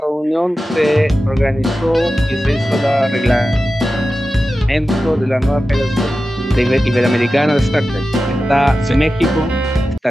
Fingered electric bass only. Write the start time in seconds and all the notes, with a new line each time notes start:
1.10 A1
1.37 A1
2.18 A1
2.32 muted fingered electric bass stroke
2.45 A2
3.26 A2
3.53 A1
4.34 A1
4.61 A1
5.16 A2
5.42 A1
5.70 A1
6.51 A1
6.78 A2
7.59 A2
7.86 A1
8.67 A1
8.94 A1
9.22 B1
9.48 C#2
9.76 D2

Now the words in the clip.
reunión, se organizó y se hizo la reglamento de la nueva federación de Iber- Iberoamericana de Star Trek. Está Sí. México, está